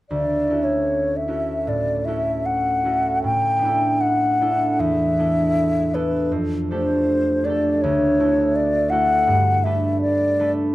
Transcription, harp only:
0.10 D2
0.48 C#4 E4 A4
0.53 F#4
1.28 C#4 E4 F#4 A4
1.67 A2
2.07 C#4 E4 F#4 A4
2.85 C#4 E4 F#4 A4
3.24 A2
3.59 B3 D4
3.65 E4 A4
4.40 B3 D4 E4 A4
4.79 E2
5.19 B3 D4 E4 A4
5.93 B3 D4 E4 A4
6.32 F2
6.71 A3 D4 G4 A4
7.44 A3 D4 G4
7.50 A4
7.83 D2
8.20 A3 E4 F#4 A4
8.91 A3 E4 F#4 A4
9.27 G2
9.65 A3 D4 A4 B4
10.39 A3 D4 A4 B4

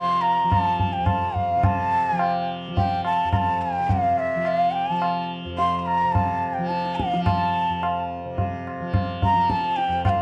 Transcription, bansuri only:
Already playing: C6
0.21 A#5
0.50 A#5
0.61 A5
0.93 G5
1.06 A5
1.36 F5
1.65 A5
2.10 G#5
2.21 G5
2.78 G5
3.06 A5
3.32 A#5
3.36 A5
3.62 G5
3.91 F5
4.19 E5
4.47 F5
4.75 A5
5.58 C6
5.79 C6
5.86 A#5
6.12 A5
6.53 G5
6.68 A5
6.96 F5
7.24 A5
9.24 A#5
9.50 A5
9.76 G5
10.05 G5
10.10 F5

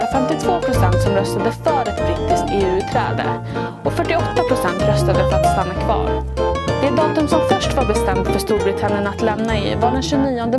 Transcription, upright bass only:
0.12 D#2
0.43 G1
0.73 G#1
1.04 A#1
1.99 F1
2.92 A#1
3.85 G#1
4.80 C#2
5.75 C2
6.67 A#1
7.61 C2
8.56 F2
9.49 D2

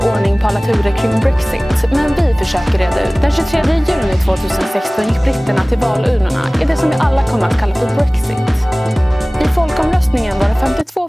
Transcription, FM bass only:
0.01 A2
0.15 A2
0.25 A1
0.49 A2
0.63 A2
0.74 A1
0.98 A2
1.11 A2
1.22 D2
1.46 D1
1.60 D1
1.70 D2
1.95 D1
2.08 D1
2.19 D2
2.43 D1
2.57 D1
2.67 D2
2.91 E1
3.05 E1
3.16 E2
3.40 E1
3.53 E1
3.64 E2
3.88 E1
4.02 E1
4.12 E2
4.37 E1
4.50 E1
5.09 C2
5.33 C3
5.47 C3
5.58 C2
5.82 C3
5.95 C3
6.06 C2
6.30 C3
6.44 C3
6.54 C2
6.78 C3
6.92 C3
7.03 A1
7.27 A2
7.40 A2
7.51 A1
7.75 A2
7.89 A2
7.99 A1
8.24 A2
8.37 A2
8.48 A1
8.72 A2
8.86 A2
8.96 D2
9.21 D1
9.34 D1
9.45 D2
9.69 D1
9.82 D1
9.93 D2
10.17 D1
10.31 D1
10.41 D2
10.66 E1

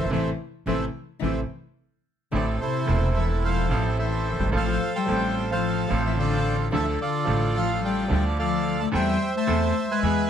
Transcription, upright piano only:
0.04 G#1
0.10 C3 E3 A3
0.67 C3 E3 A3
1.22 C3 E3 A3
2.32 A1 A2 E3 A3 C4 A4
2.85 E1 E2 E3 A3 C4
2.89 A4
3.68 A1 A2 E3 A3 C4 A4
4.31 F#1
4.40 G1
4.46 G#1
4.52 A1 A2 F3 A3 C4 A4
5.06 A1 A2 F3 A3 C4 A4
5.88 A1 A2 F3 A3 C4 A4
6.72 D2 D3 F3 A3 D4 A4
7.25 A1 A2 F3 A3 D4
7.29 A4
8.08 D2 D3 F3 A3 D4 A4
8.92 E2 E3 A3 C4 A4
9.47 E2 E3 A3 C4 A4
10.03 E2 E3 G#3 B3 G#4

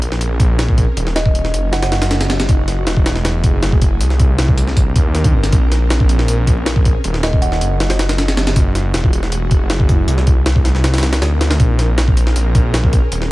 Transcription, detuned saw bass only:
Already playing: A#1
0.20 A#1
0.96 D#1
1.53 F#1
2.49 F#1
2.86 E1
3.53 F#1
4.00 C2
4.96 D#2
5.33 G1
5.52 A#1
6.28 A#1
7.04 D#1
7.61 F#1
8.56 F#1
8.94 E1
9.61 F#1
10.08 C2
11.22 D2
11.60 A#1
12.36 A#1
13.12 D#1

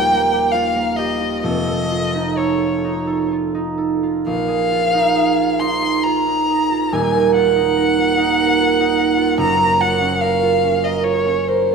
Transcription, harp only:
Already playing: D#1 D#2 A#3 F4 G4
0.13 A#3
0.34 G4
0.54 F4
0.76 A#3
0.99 G4
1.21 F4
1.43 F1 F2
1.68 A4
1.92 F4
2.15 D#4
2.38 A4
2.60 F4
2.84 D#4
3.07 A4
3.31 F4
3.55 D#4
3.78 A4
4.03 F4
4.26 A#1
4.48 G#4
4.71 F4
4.94 D#4
5.16 G#4
5.39 F4
5.60 D#4
5.82 G#4
6.06 F4
6.27 D#4
6.50 G#4
6.72 F4
6.92 D#1 D#2
7.14 A#4
7.35 F4
7.56 D#4
7.77 A#4
7.98 F4
8.18 D#4
8.40 A#4
8.60 F4
8.80 D#4
8.99 A#4
9.17 F4
9.38 F#1 F#2
9.59 A#4
9.80 F4
10.01 C#4
10.22 A#4
10.43 F4
10.64 C#4
10.84 A#4
11.05 F4
11.26 C#4
11.48 A#4
11.71 F4

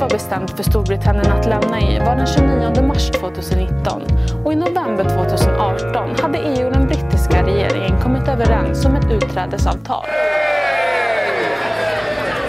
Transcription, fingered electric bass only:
Already playing: F1
0.48 muted fingered electric bass stroke
0.66 G#1
1.24 A#1
1.81 C2
2.00 C#2
2.38 D#2
3.52 muted fingered electric bass stroke
3.71 C#2
4.09 A#1
5.04 G#1
5.41 A#1
6.55 muted fingered electric bass stroke
6.74 C#2
7.32 D#2
7.88 F2
8.07 C2
8.45 C#2
9.59 muted fingered electric bass stroke

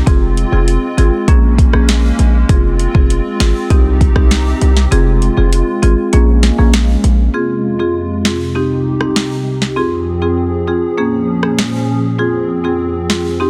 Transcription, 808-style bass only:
0.07 F1
0.52 F1
0.98 G#1
1.28 A#1
1.74 A#1
2.19 A#1
2.49 F1
2.95 F1
3.40 G#1
3.70 C2
4.16 C2
4.62 C2
4.92 F1
5.37 F1
5.83 G#1
6.13 A#1
6.58 A#1
7.04 A#1

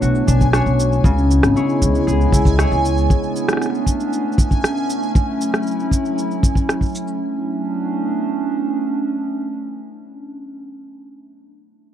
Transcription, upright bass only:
0.02 B1
0.28 B1
0.66 B1
1.04 C#2
1.43 G#1
1.82 C#2
2.07 C#2
2.32 C#2
2.71 C#2

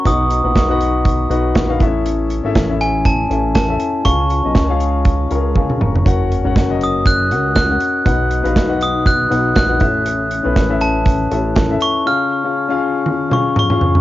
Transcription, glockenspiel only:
0.07 D#6
2.81 G#5
3.06 A5
3.55 A5
4.05 C#6
6.83 D#6
7.07 F#6
7.56 F#6
8.83 D#6
9.07 F#6
9.56 F#6
10.81 A5
11.82 C#6
12.07 F6
13.33 C#6
13.59 C#6

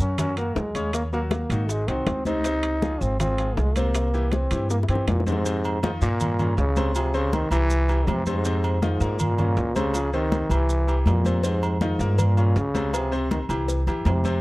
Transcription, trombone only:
0.01 C#4
0.19 C#4
0.38 A#3
0.57 G#3
0.94 A#3
1.13 A#3
1.32 A#3
1.69 G#3
1.88 C4
2.26 D#4
3.01 C4
3.21 C4
3.57 G#3
3.76 A#3
4.33 C4
4.71 A#3
4.89 C4
5.08 A#2
5.27 G#2
5.83 G#2
6.02 A#2
6.58 C#3
6.95 C3
7.14 C#3
7.33 D#3
7.52 E3
8.09 C3
8.27 G#2
8.83 G#2
9.21 A#2
9.77 C#3
10.14 D#3
10.52 E3
11.07 A#2
11.45 G#2
11.82 G#2
12.20 A#2
12.57 C#3
12.95 C3
13.32 D#3
14.07 C3

